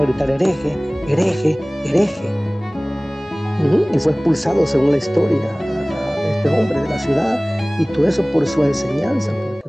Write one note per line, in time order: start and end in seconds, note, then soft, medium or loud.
0.00 0.37 C#2 medium
0.00 0.42 G#4 medium
0.16 0.37 C#4 medium
0.45 0.94 C#2 medium
0.45 0.66 E4 medium
0.45 0.91 B4 medium
0.74 0.95 F#4 medium
0.90 1.05 C#5 medium
1.02 1.51 G#2 medium
1.02 1.23 E4 medium
1.02 1.63 B4 medium
1.30 1.52 F#4 medium
1.59 2.08 C#2 medium
1.59 2.01 E4 medium
1.59 2.08 D5 medium
2.06 2.18 C#5 medium
2.16 2.65 G#2 medium
2.16 2.37 C#4 medium
2.16 2.57 B4 medium
2.46 2.66 E4 medium
2.62 2.74 F#4 medium
2.74 3.22 C#2 medium
2.74 2.95 C#4 medium
2.74 3.90 G#4 medium
3.03 3.24 C#4 medium
3.31 3.79 G#2 medium
3.31 3.52 E4 medium
3.59 3.80 F#4 medium
3.88 4.37 C#2 medium
3.88 4.09 G#4 medium
3.88 4.45 B4 medium
4.16 4.37 E4 medium
4.45 4.94 C#2 medium
4.45 4.87 G#4 medium
4.45 4.92 C#5 medium
4.90 5.05 D5 medium
5.02 5.51 G#2 medium
5.02 5.23 F#4 medium
5.02 5.62 C#5 medium
5.31 5.52 E4 medium
5.60 6.09 C#2 medium
5.60 5.81 F#4 medium
5.60 5.92 E5 medium
5.88 6.09 E4 medium
5.88 6.45 D5 medium
6.17 6.66 G#2 medium
6.17 6.38 G#4 medium
6.45 6.67 F#4 medium
6.45 6.85 E5 medium
6.74 7.23 C#2 medium
6.74 6.95 E4 medium
6.88 7.04 F#5 medium
7.02 7.45 E4 medium
7.02 7.60 E5 medium
7.32 7.81 G#2 medium
7.59 7.81 E4 medium
7.59 7.88 G#5 medium
7.88 8.38 C#2 medium
7.88 8.10 E4 medium
7.88 8.48 B4 medium
8.18 8.39 C#4 medium
8.46 8.95 C#2 medium
8.46 8.67 E4 medium
8.46 8.91 C#5 medium
8.75 8.96 F#4 medium
8.89 9.04 D5 medium
9.03 9.53 G#2 medium
9.03 9.25 E4 medium
9.03 9.60 C#5 medium
9.34 9.54 F#4 medium